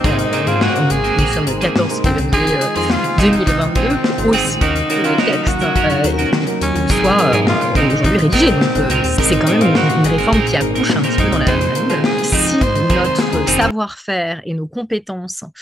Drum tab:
HH |xxxx-xxxxxxx-xxx|xxxx-xxxxxxx-xxx|xxxx-xxxxxxx-xxx|xxxx-xxxxxxx-xxx|
SD |----o-------o---|----o-------o---|----o-------o---|----o-------o---|
BD |o-------o-----o-|o-----o-o-o-----|o-----o-o-------|o-----o-o-o-----|

HH |xxxx-xxxxxxx-xxx|xxxx-xxxxxxx-xxx|
SD |----o-------o---|----o-------o---|
BD |o-------o-----o-|o-----o-o-o-----|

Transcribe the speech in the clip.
quand nous sommes le 14 février 2022, que aussi peu de texte euh, et, que soit euh, aujourd'hui rédigé. Donc, euh, c'est quand même une, réforme qui accouche un petit peu dans la, dans la douleur. Si notre savoir-faire et nos compétences